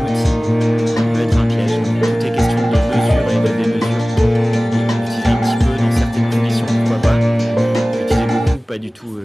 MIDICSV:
0, 0, Header, 1, 6, 480
1, 0, Start_track
1, 0, Tempo, 714286
1, 888, Time_signature, 4, 2, 24, 8
1, 5765, End_track
2, 0, Start_track
2, 0, Title_t, "Synth texture"
2, 0, Program_c, 0, 99
2, 0, Note_on_c, 0, 81, 80
2, 0, Note_on_c, 0, 93, 78
2, 5765, Note_off_c, 0, 81, 0
2, 5765, Note_off_c, 0, 93, 0
2, 5765, End_track
3, 0, Start_track
3, 0, Title_t, "Felt piano"
3, 0, Program_c, 1, 0
3, 0, Note_on_c, 1, 79, 91
3, 615, Note_off_c, 1, 79, 0
3, 1118, Note_on_c, 1, 69, 74
3, 1174, Note_off_c, 1, 69, 0
3, 1353, Note_on_c, 1, 70, 87
3, 1835, Note_on_c, 1, 74, 100
3, 1855, Note_off_c, 1, 70, 0
3, 2075, Note_on_c, 1, 75, 81
3, 2084, Note_off_c, 1, 74, 0
3, 2125, Note_on_c, 1, 74, 86
3, 2140, Note_off_c, 1, 75, 0
3, 2193, Note_on_c, 1, 72, 90
3, 2196, Note_off_c, 1, 74, 0
3, 2257, Note_on_c, 1, 74, 80
3, 2261, Note_off_c, 1, 72, 0
3, 2311, Note_on_c, 1, 70, 92
3, 2323, Note_off_c, 1, 74, 0
3, 2802, Note_on_c, 1, 69, 83
3, 2814, Note_off_c, 1, 70, 0
3, 4458, Note_off_c, 1, 69, 0
3, 4736, Note_on_c, 1, 74, 107
3, 5085, Note_on_c, 1, 72, 100
3, 5103, Note_off_c, 1, 74, 0
3, 5445, Note_on_c, 1, 70, 102
3, 5457, Note_off_c, 1, 72, 0
3, 5765, Note_off_c, 1, 70, 0
3, 5765, End_track
4, 0, Start_track
4, 0, Title_t, "Steel-string acoustic guitar"
4, 0, Program_c, 2, 25
4, 0, Note_on_c, 2, 46, 77
4, 0, Note_on_c, 2, 51, 66
4, 0, Note_on_c, 2, 58, 59
4, 53, Note_on_c, 2, 63, 61
4, 163, Note_off_c, 2, 51, 0
4, 171, Note_on_c, 2, 51, 69
4, 402, Note_off_c, 2, 46, 0
4, 410, Note_on_c, 2, 46, 73
4, 527, Note_off_c, 2, 58, 0
4, 530, Note_on_c, 2, 58, 59
4, 641, Note_off_c, 2, 51, 0
4, 649, Note_on_c, 2, 51, 66
4, 762, Note_off_c, 2, 63, 0
4, 770, Note_on_c, 2, 63, 53
4, 880, Note_off_c, 2, 46, 0
4, 888, Note_on_c, 2, 46, 84
4, 936, Note_off_c, 2, 51, 0
4, 937, Note_off_c, 2, 63, 0
4, 1006, Note_on_c, 2, 62, 58
4, 1130, Note_on_c, 2, 53, 71
4, 1358, Note_off_c, 2, 46, 0
4, 1366, Note_on_c, 2, 46, 74
4, 1483, Note_off_c, 2, 58, 0
4, 1486, Note_on_c, 2, 58, 61
4, 1605, Note_off_c, 2, 53, 0
4, 1608, Note_on_c, 2, 53, 63
4, 1720, Note_off_c, 2, 62, 0
4, 1728, Note_on_c, 2, 62, 58
4, 1840, Note_off_c, 2, 46, 0
4, 1848, Note_on_c, 2, 46, 73
4, 1958, Note_off_c, 2, 62, 0
4, 1966, Note_on_c, 2, 62, 63
4, 2085, Note_off_c, 2, 53, 0
4, 2088, Note_on_c, 2, 53, 68
4, 2317, Note_off_c, 2, 46, 0
4, 2325, Note_on_c, 2, 46, 78
4, 2436, Note_off_c, 2, 58, 0
4, 2444, Note_on_c, 2, 58, 61
4, 2559, Note_off_c, 2, 53, 0
4, 2562, Note_on_c, 2, 53, 67
4, 2675, Note_off_c, 2, 62, 0
4, 2683, Note_on_c, 2, 62, 56
4, 2795, Note_off_c, 2, 46, 0
4, 2803, Note_on_c, 2, 46, 83
4, 2854, Note_off_c, 2, 58, 0
4, 2854, Note_off_c, 2, 62, 0
4, 2923, Note_on_c, 2, 60, 61
4, 3043, Note_off_c, 2, 53, 0
4, 3045, Note_on_c, 2, 55, 74
4, 3278, Note_off_c, 2, 46, 0
4, 3286, Note_on_c, 2, 46, 76
4, 3404, Note_on_c, 2, 57, 63
4, 3523, Note_off_c, 2, 55, 0
4, 3526, Note_on_c, 2, 55, 71
4, 3639, Note_off_c, 2, 60, 0
4, 3647, Note_on_c, 2, 60, 60
4, 3758, Note_off_c, 2, 46, 0
4, 3766, Note_on_c, 2, 46, 80
4, 3878, Note_off_c, 2, 60, 0
4, 3886, Note_on_c, 2, 60, 63
4, 4004, Note_off_c, 2, 55, 0
4, 4007, Note_on_c, 2, 55, 73
4, 4239, Note_off_c, 2, 46, 0
4, 4247, Note_on_c, 2, 46, 79
4, 4358, Note_off_c, 2, 57, 0
4, 4366, Note_on_c, 2, 57, 62
4, 4484, Note_off_c, 2, 55, 0
4, 4487, Note_on_c, 2, 55, 71
4, 4601, Note_off_c, 2, 60, 0
4, 4609, Note_on_c, 2, 60, 56
4, 4718, Note_off_c, 2, 46, 0
4, 4726, Note_on_c, 2, 46, 95
4, 4775, Note_off_c, 2, 57, 0
4, 4777, Note_off_c, 2, 60, 0
4, 4846, Note_on_c, 2, 62, 61
4, 4964, Note_off_c, 2, 55, 0
4, 4967, Note_on_c, 2, 55, 70
4, 5197, Note_off_c, 2, 46, 0
4, 5205, Note_on_c, 2, 46, 77
4, 5328, Note_on_c, 2, 58, 61
4, 5443, Note_off_c, 2, 55, 0
4, 5446, Note_on_c, 2, 55, 62
4, 5561, Note_off_c, 2, 62, 0
4, 5569, Note_on_c, 2, 62, 63
4, 5682, Note_off_c, 2, 46, 0
4, 5690, Note_on_c, 2, 46, 81
4, 5765, Note_off_c, 2, 46, 0
4, 5765, Note_off_c, 2, 55, 0
4, 5765, Note_off_c, 2, 58, 0
4, 5765, Note_off_c, 2, 62, 0
4, 5765, End_track
5, 0, Start_track
5, 0, Title_t, "Cello"
5, 0, Program_c, 3, 42
5, 45, Note_on_c, 3, 46, 88
5, 227, Note_off_c, 3, 46, 0
5, 285, Note_on_c, 3, 46, 88
5, 599, Note_off_c, 3, 46, 0
5, 645, Note_on_c, 3, 46, 82
5, 827, Note_off_c, 3, 46, 0
5, 887, Note_on_c, 3, 46, 89
5, 1200, Note_off_c, 3, 46, 0
5, 1246, Note_on_c, 3, 46, 82
5, 1337, Note_off_c, 3, 46, 0
5, 1606, Note_on_c, 3, 46, 93
5, 1697, Note_off_c, 3, 46, 0
5, 1968, Note_on_c, 3, 46, 95
5, 2148, Note_off_c, 3, 46, 0
5, 2208, Note_on_c, 3, 46, 85
5, 2520, Note_off_c, 3, 46, 0
5, 2569, Note_on_c, 3, 46, 83
5, 2748, Note_off_c, 3, 46, 0
5, 2807, Note_on_c, 3, 46, 99
5, 3120, Note_off_c, 3, 46, 0
5, 3172, Note_on_c, 3, 46, 89
5, 3260, Note_off_c, 3, 46, 0
5, 3527, Note_on_c, 3, 46, 95
5, 3618, Note_off_c, 3, 46, 0
5, 3884, Note_on_c, 3, 46, 98
5, 4066, Note_off_c, 3, 46, 0
5, 4128, Note_on_c, 3, 46, 86
5, 4440, Note_off_c, 3, 46, 0
5, 4488, Note_on_c, 3, 46, 86
5, 4668, Note_off_c, 3, 46, 0
5, 4730, Note_on_c, 3, 46, 98
5, 5041, Note_off_c, 3, 46, 0
5, 5084, Note_on_c, 3, 46, 86
5, 5176, Note_off_c, 3, 46, 0
5, 5448, Note_on_c, 3, 46, 90
5, 5538, Note_off_c, 3, 46, 0
5, 5765, End_track
6, 0, Start_track
6, 0, Title_t, "Drums"
6, 54, Note_on_c, 9, 82, 41
6, 121, Note_off_c, 9, 82, 0
6, 166, Note_on_c, 9, 36, 103
6, 170, Note_on_c, 9, 82, 89
6, 233, Note_off_c, 9, 36, 0
6, 237, Note_off_c, 9, 82, 0
6, 291, Note_on_c, 9, 82, 48
6, 358, Note_off_c, 9, 82, 0
6, 408, Note_on_c, 9, 82, 59
6, 475, Note_off_c, 9, 82, 0
6, 524, Note_on_c, 9, 82, 37
6, 582, Note_off_c, 9, 82, 0
6, 582, Note_on_c, 9, 82, 88
6, 646, Note_on_c, 9, 37, 65
6, 649, Note_off_c, 9, 82, 0
6, 713, Note_off_c, 9, 37, 0
6, 768, Note_on_c, 9, 82, 48
6, 835, Note_off_c, 9, 82, 0
6, 880, Note_on_c, 9, 82, 58
6, 886, Note_on_c, 9, 36, 109
6, 948, Note_off_c, 9, 82, 0
6, 953, Note_off_c, 9, 36, 0
6, 1006, Note_on_c, 9, 82, 44
6, 1073, Note_off_c, 9, 82, 0
6, 1125, Note_on_c, 9, 82, 76
6, 1192, Note_off_c, 9, 82, 0
6, 1238, Note_on_c, 9, 82, 54
6, 1305, Note_off_c, 9, 82, 0
6, 1362, Note_on_c, 9, 37, 71
6, 1366, Note_on_c, 9, 82, 50
6, 1430, Note_off_c, 9, 37, 0
6, 1433, Note_off_c, 9, 82, 0
6, 1598, Note_on_c, 9, 77, 75
6, 1604, Note_on_c, 9, 82, 83
6, 1605, Note_on_c, 9, 36, 59
6, 1665, Note_off_c, 9, 77, 0
6, 1671, Note_off_c, 9, 82, 0
6, 1672, Note_off_c, 9, 36, 0
6, 1729, Note_on_c, 9, 77, 72
6, 1729, Note_on_c, 9, 82, 43
6, 1796, Note_off_c, 9, 77, 0
6, 1796, Note_off_c, 9, 82, 0
6, 1846, Note_on_c, 9, 36, 119
6, 1849, Note_on_c, 9, 82, 54
6, 1913, Note_off_c, 9, 36, 0
6, 1916, Note_off_c, 9, 82, 0
6, 1965, Note_on_c, 9, 77, 72
6, 1971, Note_on_c, 9, 82, 40
6, 2032, Note_off_c, 9, 77, 0
6, 2038, Note_off_c, 9, 82, 0
6, 2086, Note_on_c, 9, 36, 93
6, 2153, Note_off_c, 9, 36, 0
6, 2204, Note_on_c, 9, 82, 48
6, 2212, Note_off_c, 9, 82, 0
6, 2212, Note_on_c, 9, 82, 80
6, 2279, Note_off_c, 9, 82, 0
6, 2323, Note_on_c, 9, 82, 54
6, 2390, Note_off_c, 9, 82, 0
6, 2448, Note_on_c, 9, 82, 39
6, 2515, Note_off_c, 9, 82, 0
6, 2563, Note_on_c, 9, 37, 66
6, 2566, Note_on_c, 9, 82, 33
6, 2626, Note_off_c, 9, 82, 0
6, 2626, Note_on_c, 9, 82, 44
6, 2630, Note_off_c, 9, 37, 0
6, 2687, Note_off_c, 9, 82, 0
6, 2687, Note_on_c, 9, 82, 54
6, 2746, Note_off_c, 9, 82, 0
6, 2746, Note_on_c, 9, 82, 61
6, 2806, Note_on_c, 9, 36, 105
6, 2810, Note_off_c, 9, 82, 0
6, 2810, Note_on_c, 9, 82, 52
6, 2873, Note_off_c, 9, 36, 0
6, 2877, Note_off_c, 9, 82, 0
6, 2983, Note_on_c, 9, 82, 36
6, 3047, Note_off_c, 9, 82, 0
6, 3047, Note_on_c, 9, 82, 65
6, 3114, Note_off_c, 9, 82, 0
6, 3169, Note_on_c, 9, 82, 42
6, 3236, Note_off_c, 9, 82, 0
6, 3285, Note_on_c, 9, 37, 69
6, 3289, Note_on_c, 9, 82, 53
6, 3352, Note_off_c, 9, 37, 0
6, 3357, Note_off_c, 9, 82, 0
6, 3409, Note_on_c, 9, 82, 38
6, 3477, Note_off_c, 9, 82, 0
6, 3527, Note_on_c, 9, 36, 54
6, 3528, Note_on_c, 9, 82, 69
6, 3531, Note_on_c, 9, 77, 75
6, 3594, Note_off_c, 9, 36, 0
6, 3595, Note_off_c, 9, 82, 0
6, 3598, Note_off_c, 9, 77, 0
6, 3642, Note_on_c, 9, 77, 72
6, 3653, Note_on_c, 9, 82, 50
6, 3709, Note_off_c, 9, 77, 0
6, 3721, Note_off_c, 9, 82, 0
6, 3767, Note_on_c, 9, 36, 117
6, 3767, Note_on_c, 9, 82, 53
6, 3834, Note_off_c, 9, 36, 0
6, 3835, Note_off_c, 9, 82, 0
6, 3885, Note_on_c, 9, 82, 40
6, 3952, Note_off_c, 9, 82, 0
6, 4007, Note_on_c, 9, 36, 85
6, 4010, Note_on_c, 9, 82, 78
6, 4075, Note_off_c, 9, 36, 0
6, 4077, Note_off_c, 9, 82, 0
6, 4125, Note_on_c, 9, 82, 50
6, 4192, Note_off_c, 9, 82, 0
6, 4244, Note_on_c, 9, 82, 53
6, 4311, Note_off_c, 9, 82, 0
6, 4365, Note_on_c, 9, 82, 37
6, 4432, Note_off_c, 9, 82, 0
6, 4492, Note_on_c, 9, 82, 74
6, 4560, Note_off_c, 9, 82, 0
6, 4607, Note_on_c, 9, 82, 45
6, 4674, Note_off_c, 9, 82, 0
6, 4728, Note_on_c, 9, 36, 109
6, 4732, Note_on_c, 9, 82, 58
6, 4796, Note_off_c, 9, 36, 0
6, 4799, Note_off_c, 9, 82, 0
6, 4851, Note_on_c, 9, 82, 41
6, 4918, Note_off_c, 9, 82, 0
6, 4971, Note_on_c, 9, 82, 71
6, 5038, Note_off_c, 9, 82, 0
6, 5092, Note_on_c, 9, 82, 52
6, 5159, Note_off_c, 9, 82, 0
6, 5208, Note_on_c, 9, 37, 69
6, 5214, Note_on_c, 9, 82, 52
6, 5275, Note_off_c, 9, 37, 0
6, 5281, Note_off_c, 9, 82, 0
6, 5335, Note_on_c, 9, 82, 37
6, 5402, Note_off_c, 9, 82, 0
6, 5448, Note_on_c, 9, 36, 59
6, 5450, Note_on_c, 9, 77, 71
6, 5451, Note_on_c, 9, 82, 77
6, 5516, Note_off_c, 9, 36, 0
6, 5517, Note_off_c, 9, 77, 0
6, 5518, Note_off_c, 9, 82, 0
6, 5570, Note_on_c, 9, 77, 82
6, 5579, Note_on_c, 9, 82, 50
6, 5638, Note_off_c, 9, 77, 0
6, 5646, Note_off_c, 9, 82, 0
6, 5689, Note_on_c, 9, 36, 109
6, 5693, Note_on_c, 9, 82, 56
6, 5756, Note_off_c, 9, 36, 0
6, 5760, Note_off_c, 9, 82, 0
6, 5765, End_track
0, 0, End_of_file